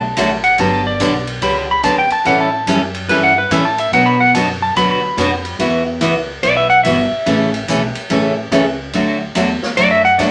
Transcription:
Already playing: B1 A5
0.17 A1 D3 F#3 A3 D4 F#4, hi-hat pedal, ride
0.44 F#5, ride
0.58 G1 D3 F#3 B3 D4 G4 A5, ride
0.87 D5
1.00 B1 D3 F#3 B3 D4 G4, hi-hat pedal, ride
1.27 ride
1.42 C#2 D3 F#3 B3 D4 G4 B5, ride
1.71 B5
1.83 D2 D3 F#3 B3 D4 G4 A5, hi-hat pedal, ride
1.98 G5
2.10 A5, muted upright bass stroke, ride
2.25 A2 E3 G3 C#4 E4 A4 F#5, ride
2.41 A5
2.66 F#2 E3 G3 C#4 E4 A4, hi-hat pedal, ride
2.94 ride
3.08 G2 E3 G3 C#4 E4 A4 B4, ride
3.23 F#5
3.38 B4
3.50 A2 E3 G3 C#4 E4 A4 E5, hi-hat pedal, ride
3.65 A5
3.78 E5, ride
3.92 B2 F#3 B3 D4 F#4 F#5, ride
4.06 B5
4.20 F#5
4.33 F#2 B2 F#3 B3 D4 F#4 A5, hi-hat pedal, ride
4.62 A5
4.76 D2 B2 F#3 B3 D4 F#4 B5, ride
4.91 B5
5.17 F2 B2 F#3 B3 D4 F#4, hi-hat pedal, ride
5.45 ride
5.59 E2 E3 B3 E4 F#4, ride
6.01 C#2 E3 B3 E4 F#4, hi-hat pedal, ride
6.43 B1 E3 B3 E4 F#4 D5, ride
6.57 E5
6.70 F#5
6.83 G1 E3 B3 E4 F#4 E5, hi-hat pedal, ride
7.12 muted upright bass stroke
7.26 A1 C#3 E3 A3 C#4 A4, ride
7.54 ride
7.68 B1 C#3 E3 A3 C#4 A4, hi-hat pedal, ride
7.95 ride
8.10 A1 C#3 E3 A3 C#4 A4, ride
8.51 C#2 C#3 E3 A3 C#4 A4, hi-hat pedal, ride
8.93 D2 D3 F#3 A3 D4 F#4, ride
9.35 E2 D3 F#3 A3 D4 F#4, hi-hat pedal, ride
9.62 muted upright bass stroke, snare
9.77 F#2 D3 F#3 A3 D4 F#4 D5, ride
9.91 E5
10.05 F#5
10.18 A2 D3 F#3 A3 D4 F#4 D5, snare, hi-hat pedal, ride

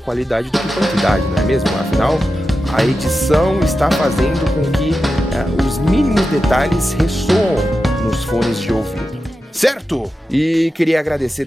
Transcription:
0.53 snare
0.69 snare
0.80 C5, snare
0.97 snare
1.08 C#2 F3 C#4 D#4 C5 C#5, kick, closed hi-hat
1.24 muted clean electric guitar stroke
1.36 C#2 F3 A#3 C#4 D#4 C5 D#5, kick, closed hi-hat
1.53 closed hi-hat
1.64 F5, snare
1.93 C2 D#3 C4 C#4 D#4 A#4 C#5, kick, closed hi-hat
1.99 F3
2.08 C5, snare, closed hi-hat
2.21 F2, muted clean electric guitar stroke, kick, closed hi-hat
2.49 C#2 C#4, kick, closed hi-hat
2.65 C#4, snare, closed hi-hat
2.78 C#3 D#4, snare
2.93 muted clean electric guitar stroke, closed hi-hat
2.98 C#5
3.05 D#2 C5, closed hi-hat
3.21 C2 C4, closed hi-hat
3.33 C#2 F3 C#4 D#4 C5 C#5, kick, closed hi-hat
3.49 muted clean electric guitar stroke
3.61 C#2 A#3 D#5, kick, closed hi-hat
3.77 closed hi-hat
3.89 F3 C#4 D#4 C5 C#5, snare
4.06 closed hi-hat
4.17 C#2 F3 C4 C#4 D#4 C5, kick, closed hi-hat
4.34 snare, closed hi-hat
4.38 C#5
4.47 C5, kick, closed hi-hat
4.57 A#4
4.62 C#3 C5, closed hi-hat
4.74 C#4 C#5, kick, closed hi-hat
4.90 D#2 B4, snare, closed hi-hat
5.02 C#2 F3 B3 C#4 G#4, snare
5.18 C#4, kick, closed hi-hat
5.31 F1, muted clean electric guitar stroke, closed hi-hat
5.46 F1 B3, closed hi-hat
5.58 F#1 F#3 A#3 D#4 F#4 G#4, kick, closed hi-hat
5.75 muted clean electric guitar stroke
5.86 F#1 F#3 A#3 D#4 G#4, kick, closed hi-hat
6.03 closed hi-hat
6.16 snare
6.32 closed hi-hat
6.43 F1 F#3 A#3 D#4 G#4, kick, closed hi-hat
6.59 closed hi-hat
6.72 A#1, muted clean electric guitar stroke, kick, closed hi-hat
7.00 F#1 C#4, kick, closed hi-hat
7.15 C#4, closed hi-hat
7.28 F#2 D#4, snare
7.44 muted clean electric guitar stroke
7.57 G#1 C5, closed hi-hat
7.71 A#1 A#3, closed hi-hat
7.84 B1 D#3 B3 C#4 A#4 C#5, kick, closed hi-hat
8.00 muted clean electric guitar stroke
8.12 B1 C#4, kick, closed hi-hat
8.28 B4, closed hi-hat
8.40 D#3 B3 C#4 G#4, snare
8.68 B1 D#3 B3 C#4 G#4 C#5, kick, open hi-hat
8.83 A#4, closed hi-hat
8.97 F#3 A#3 D#4 A#4, kick, closed hi-hat
9.13 B2
9.25 B3, kick, closed hi-hat
9.40 B2 F#3 A#3 D#4 A#4, closed hi-hat
9.54 snare
9.69 A#2 A#3, snare
9.82 B1, snare
9.97 A#1 A#3, snare

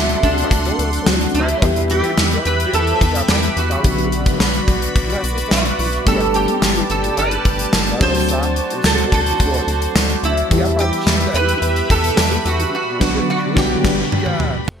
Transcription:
Already playing: D2 F#3 A3 C4 D4 E4 F#4 A4 D5 F#5 C6
0.09 closed hi-hat
0.23 D2 D4, kick, closed hi-hat
0.38 closed hi-hat
0.51 D2, kick, closed hi-hat
0.65 closed hi-hat
0.79 D2, closed hi-hat
0.93 closed hi-hat
1.06 D2 F#3 A3 C4 D4 F#4, snare, tambourine
1.21 closed hi-hat
1.34 D2 E4, closed hi-hat
1.48 closed hi-hat
1.61 E2 E3 G3 B3 E4 G4 B4 E5 B5, kick, closed hi-hat
1.76 closed hi-hat
1.90 G4, closed hi-hat
2.04 closed hi-hat
2.18 E2, snare, tambourine
2.31 closed hi-hat
2.45 E2 B4, closed hi-hat
2.60 closed hi-hat
2.73 E2 A4, closed hi-hat
2.87 closed hi-hat
3.01 E2, kick, closed hi-hat
3.15 closed hi-hat
3.28 E2 G4, snare, tambourine
3.43 closed hi-hat
3.57 E2 F#4, closed hi-hat
3.71 closed hi-hat
3.83 B1 D3 F#3 B3 D4 F#4 D5 B5, kick, closed hi-hat
3.98 closed hi-hat
4.12 closed hi-hat
4.26 kick, closed hi-hat
4.40 B1, snare, tambourine
4.54 closed hi-hat
4.68 B1, kick, closed hi-hat
4.82 closed hi-hat
4.96 B1, kick, closed hi-hat
5.10 closed hi-hat
5.23 B1, closed hi-hat
5.38 closed hi-hat
5.51 B1 F#4, snare, tambourine
5.65 closed hi-hat
5.79 B1, open hi-hat
5.93 closed hi-hat
6.05 G1 G3 A3 B3 D4 G4 A4 A5, kick, closed hi-hat
6.20 closed hi-hat
6.34 G4, closed hi-hat
6.48 closed hi-hat
6.62 G1, snare, tambourine
6.76 closed hi-hat
6.90 G1 A4, closed hi-hat
7.04 closed hi-hat
7.17 G1 B4, closed hi-hat
7.31 closed hi-hat
7.45 G1, kick, closed hi-hat
7.59 closed hi-hat
7.73 G1, snare, tambourine
7.81 A4
7.87 closed hi-hat
8.00 D2 F#3 A3 C4 D4 F#4 C5, kick, crash
8.15 closed hi-hat
8.28 closed hi-hat
8.43 closed hi-hat
8.56 closed hi-hat
8.70 closed hi-hat
8.84 D2 A4, snare, tambourine
8.98 closed hi-hat
9.12 D2 A4, kick, closed hi-hat
9.26 closed hi-hat
9.40 D2, kick, closed hi-hat
9.54 closed hi-hat
9.67 D2, closed hi-hat
9.82 closed hi-hat
9.95 D2, snare, tambourine
10.10 closed hi-hat
10.23 D2 E4, closed hi-hat
10.37 closed hi-hat
10.50 E2 E3 G3 B3 E4 G4 B4 E5 B5, kick, closed hi-hat
10.65 closed hi-hat
10.79 G4, closed hi-hat
10.93 closed hi-hat
11.06 E2, snare, tambourine
11.20 closed hi-hat
11.34 E2 B4, closed hi-hat
11.49 closed hi-hat
11.62 E2, closed hi-hat
11.76 closed hi-hat
11.90 E2 A4, kick, closed hi-hat
12.04 closed hi-hat
12.17 E2 G4, snare, tambourine
12.31 closed hi-hat
12.45 E2 F#4, closed hi-hat
12.60 closed hi-hat
12.73 F#4 D5
13.00 B1 D3 F#3 B3 D4 F#4, kick, snare, crash
13.30 F#4
13.55 B1 D3 F#3 B3 D4 F#4 G4, kick, snare
13.83 G1 D3 G3 B3 D4 G4 B5, kick, snare, crash
14.12 mid tom
14.26 mid tom
14.40 floor tom

